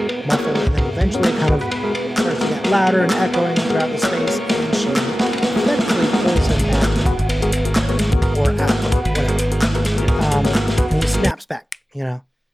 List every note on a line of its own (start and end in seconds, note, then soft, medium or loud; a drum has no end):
0.00 6.33 B3 medium
0.00 6.33 G#4 medium
0.00 2.61 A#4 medium
0.00 6.33 F#5 medium
0.00 riser medium
0.09 0.21 B3 medium
0.09 ride medium
0.32 0.53 B3 medium
0.32 0.53 F#4 medium
0.32 0.53 G#4 medium
0.32 0.53 A#4 medium
0.32 0.40 C#5 medium
0.32 snare loud
0.32 clap loud
0.32 ride medium
0.45 0.54 B3 medium
0.45 0.51 C#5 medium
0.55 0.67 G#3 medium
0.55 0.61 B3 medium
0.55 0.61 F#4 medium
0.55 0.61 G#4 medium
0.55 0.61 A#4 loud
0.55 snare soft
0.55 ride medium
0.67 kick medium
0.78 0.88 B3 medium
0.78 0.88 F#4 medium
0.78 0.88 G#4 medium
0.78 0.88 A#4 loud
0.78 kick loud
0.78 ride medium
1.01 1.14 G#3 loud
1.01 kick medium
1.01 ride medium
1.14 1.46 B3 medium
1.14 1.24 C#4 medium
1.14 1.45 F#4 medium
1.14 1.46 G#4 medium
1.14 1.46 A#4 loud
1.24 snare loud
1.24 clap loud
1.24 ride medium
1.38 snare soft
1.48 1.54 B3 medium
1.48 1.54 F#4 medium
1.48 1.70 F#4 medium
1.48 1.54 G#4 medium
1.48 1.54 B4 medium
1.48 kick medium
1.48 ride medium
1.61 1.68 B4 medium
1.61 ride soft
1.71 1.83 B3 medium
1.71 1.80 B4 medium
1.71 ride medium
1.84 1.93 G#3 medium
1.84 1.92 B3 medium
1.84 1.92 F#4 medium
1.84 1.92 G#4 medium
1.84 1.92 A#4 loud
1.94 2.07 B3 loud
1.94 ride medium
2.17 2.39 B3 medium
2.17 2.38 F#4 medium
2.17 2.38 G#4 medium
2.17 2.39 A#4 medium
2.17 snare loud
2.17 clap loud
2.17 ride medium
2.31 2.40 B3 medium
2.31 ride soft
2.41 2.53 G#3 medium
2.41 2.47 B3 medium
2.41 2.47 F#4 medium
2.41 2.47 G#4 medium
2.41 2.47 A#4 loud
2.41 snare soft
2.41 ride medium
2.64 2.74 B3 medium
2.64 2.74 F#4 medium
2.64 2.74 G#4 medium
2.64 2.74 A#4 loud
2.64 6.33 A#4 medium
2.64 snare soft
2.64 ride medium
2.87 3.00 G#3 loud
2.87 ride medium
3.00 3.32 B3 medium
3.00 3.10 C#4 medium
3.00 3.32 F#4 medium
3.00 3.32 G#4 medium
3.00 3.32 A#4 medium
3.10 snare medium
3.10 clap loud
3.10 ride medium
3.33 3.40 B3 medium
3.33 3.56 F#4 medium
3.33 3.40 F#4 medium
3.33 3.40 G#4 medium
3.33 3.40 B4 loud
3.33 ride medium
3.56 3.69 B3 medium
3.56 snare medium
3.56 ride medium
3.70 3.79 G#3 medium
3.70 3.78 B3 loud
3.70 3.78 F#4 medium
3.70 3.78 G#4 medium
3.70 3.78 A#4 loud
3.70 ride soft
3.80 3.93 B3 loud
3.80 ride medium
4.03 4.25 B3 medium
4.03 4.25 F#4 medium
4.03 4.25 G#4 medium
4.03 4.25 A#4 medium
4.03 4.12 C#5 medium
4.03 snare medium
4.03 clap loud
4.03 ride medium
4.16 4.26 B3 medium
4.16 4.23 C#5 medium
4.27 4.39 G#3 medium
4.27 4.33 B3 medium
4.27 4.33 F#4 medium
4.27 4.33 G#4 medium
4.27 4.33 A#4 loud
4.27 4.35 C#5 medium
4.27 ride medium
4.40 4.47 C#5 medium
4.49 4.60 B3 medium
4.49 4.60 F#4 medium
4.49 4.60 G#4 medium
4.49 4.60 A#4 loud
4.49 snare medium
4.49 ride medium
4.73 4.86 G#3 loud
4.73 snare medium
4.73 ride medium
4.86 5.18 B3 medium
4.86 4.96 C#4 medium
4.86 5.18 F#4 medium
4.86 5.18 G#4 medium
4.86 5.18 A#4 loud
4.96 snare medium
4.96 clap loud
4.96 ride medium
5.19 5.26 B3 medium
5.19 5.26 F#4 medium
5.19 5.42 F#4 medium
5.19 5.26 G#4 medium
5.19 5.26 B4 loud
5.19 snare medium
5.19 ride medium
5.26 ride medium
5.33 ride medium
5.38 ride medium
5.43 5.55 B3 medium
5.43 snare medium
5.43 ride medium
5.56 5.65 G#3 medium
5.56 5.64 B3 loud
5.56 5.64 F#4 medium
5.56 5.64 G#4 medium
5.56 5.64 A#4 loud
5.56 snare medium
5.66 5.79 B3 loud
5.66 snare medium
5.66 ride medium
5.79 snare medium
5.89 6.10 B3 medium
5.89 6.10 F#4 medium
5.89 6.10 G#4 medium
5.89 6.10 A#4 medium
5.89 snare loud
5.89 clap loud
5.89 ride medium
6.02 6.12 B3 medium
6.02 snare medium
6.02 ride soft
6.13 6.25 G#3 medium
6.13 6.19 B3 loud
6.13 6.19 F#4 medium
6.13 6.19 G#4 medium
6.13 6.19 A#4 loud
6.13 snare loud
6.13 ride medium
6.26 snare loud
6.36 7.11 G#1 loud
6.36 6.46 B3 medium
6.36 6.46 F#4 medium
6.36 6.46 G#4 medium
6.36 6.46 A#4 loud
6.36 kick loud
6.36 closed hi-hat soft
6.36 crash medium
6.36 ride loud
6.36 sub drop medium
6.49 snare soft
6.49 closed hi-hat soft
6.59 6.72 G#3 loud
6.59 closed hi-hat medium
6.59 ride medium
6.72 7.04 B3 medium
6.72 6.82 C#4 medium
6.72 7.04 F#4 medium
6.72 7.04 G#4 medium
6.72 7.04 A#4 loud
6.72 snare soft
6.72 closed hi-hat soft
6.82 snare loud
6.82 clap loud
6.82 closed hi-hat soft
6.82 ride medium
6.96 snare medium
6.96 closed hi-hat soft
7.06 7.12 B3 medium
7.06 7.12 F#4 medium
7.06 7.28 F#4 medium
7.06 7.12 G#4 medium
7.06 7.12 B4 loud
7.06 kick medium
7.06 closed hi-hat medium
7.06 ride medium
7.19 8.97 G#1 medium
7.19 closed hi-hat soft
7.29 7.41 B3 medium
7.29 closed hi-hat soft
7.29 ride medium
7.42 7.52 G#3 medium
7.42 7.50 B3 loud
7.42 7.50 F#4 medium
7.42 7.50 G#4 medium
7.42 7.50 A#4 loud
7.42 closed hi-hat soft
7.42 ride soft
7.52 7.65 B3 loud
7.52 closed hi-hat medium
7.52 ride medium
7.65 7.73 B3 medium
7.65 7.73 F#4 medium
7.65 7.73 G#4 medium
7.65 7.73 A#4 medium
7.65 closed hi-hat soft
7.76 7.84 C#5 medium
7.76 snare loud
7.76 clap loud
7.76 closed hi-hat soft
7.76 ride medium
7.89 7.94 B3 medium
7.89 7.98 B3 medium
7.89 7.94 F#4 medium
7.89 7.94 G#4 medium
7.89 7.94 A#4 medium
7.89 7.96 C#5 medium
7.89 closed hi-hat soft
7.99 8.11 G#3 medium
7.99 snare soft
7.99 closed hi-hat medium
7.99 ride medium
8.12 8.20 B3 medium
8.12 8.20 F#4 medium
8.12 8.20 G#4 medium
8.12 8.20 A#4 loud
8.12 kick medium
8.12 closed hi-hat soft
8.22 8.32 B3 medium
8.22 8.32 F#4 medium
8.22 8.32 G#4 medium
8.22 8.32 A#4 loud
8.22 kick loud
8.22 closed hi-hat soft
8.22 ride medium
8.35 closed hi-hat soft
8.45 8.58 G#3 loud
8.45 kick medium
8.45 closed hi-hat medium
8.45 ride medium
8.59 8.90 B3 medium
8.59 8.68 C#4 medium
8.59 8.90 F#4 medium
8.59 8.90 G#4 medium
8.59 8.90 A#4 loud
8.59 closed hi-hat soft
8.69 snare loud
8.69 clap loud
8.69 closed hi-hat soft
8.69 ride medium
8.82 snare soft
8.82 closed hi-hat soft
8.92 8.98 B3 medium
8.92 8.98 F#4 medium
8.92 9.14 F#4 medium
8.92 8.98 G#4 medium
8.92 8.98 B4 loud
8.92 kick medium
8.92 closed hi-hat medium
8.92 ride medium
9.05 10.83 G#1 medium
9.05 9.12 B4 medium
9.05 closed hi-hat soft
9.05 ride soft
9.15 9.27 B3 medium
9.15 9.24 B4 medium
9.15 closed hi-hat soft
9.15 ride medium
9.28 9.38 G#3 medium
9.28 9.36 B3 loud
9.28 9.36 F#4 medium
9.28 9.36 G#4 medium
9.28 9.36 A#4 loud
9.28 closed hi-hat soft
9.39 9.51 B3 loud
9.39 closed hi-hat medium
9.39 ride medium
9.52 9.60 B3 medium
9.52 9.60 F#4 medium
9.52 9.60 G#4 medium
9.52 9.60 A#4 medium
9.52 closed hi-hat soft
9.62 snare loud
9.62 clap loud
9.62 closed hi-hat soft
9.62 ride medium
9.75 9.80 B3 medium
9.75 9.84 B3 medium
9.75 9.80 F#4 medium
9.75 9.80 G#4 medium
9.75 9.80 A#4 loud
9.75 closed hi-hat soft
9.75 ride soft
9.85 9.97 G#3 medium
9.85 snare soft
9.85 closed hi-hat medium
9.85 ride medium
9.98 10.06 B3 medium
9.98 10.06 F#4 medium
9.98 10.06 G#4 medium
9.98 10.06 A#4 loud
9.98 closed hi-hat soft
10.08 10.18 B3 medium
10.08 10.18 F#4 medium
10.08 10.18 G#4 medium
10.08 10.18 A#4 loud
10.08 kick loud
10.08 closed hi-hat soft
10.08 ride medium
10.21 snare soft
10.21 closed hi-hat soft
10.32 10.44 G#3 loud
10.32 closed hi-hat medium
10.32 ride medium
10.44 10.76 B3 medium
10.44 10.54 C#4 medium
10.44 10.76 F#4 medium
10.44 10.76 G#4 medium
10.44 10.76 A#4 loud
10.44 snare soft
10.44 closed hi-hat soft
10.55 snare loud
10.55 clap loud
10.55 closed hi-hat soft
10.55 ride medium
10.68 snare medium
10.68 closed hi-hat soft
10.77 10.84 B3 medium
10.77 10.84 F#4 medium
10.77 11.00 F#4 medium
10.77 10.84 G#4 medium
10.77 10.84 B4 loud
10.77 kick medium
10.77 closed hi-hat medium
10.77 ride medium
10.91 10.98 G#1 medium
10.91 closed hi-hat soft
11.01 11.17 G#1 medium
11.01 11.13 B3 medium
11.01 closed hi-hat soft
11.01 ride medium
11.14 11.24 G#3 medium
11.14 11.22 B3 loud
11.14 11.22 F#4 medium
11.14 11.22 G#4 medium
11.14 11.22 A#4 loud
11.14 closed hi-hat soft
11.14 ride soft
11.24 11.31 C#2 loud
11.24 11.31 B3 loud
11.24 closed hi-hat medium
11.24 ride medium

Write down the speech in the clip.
muffled, and then eventually it kind of starts to get louder and echoing throughout the space and she effectively pulls him back in or out or whatever. Yeah. Um, and he snaps back, you know.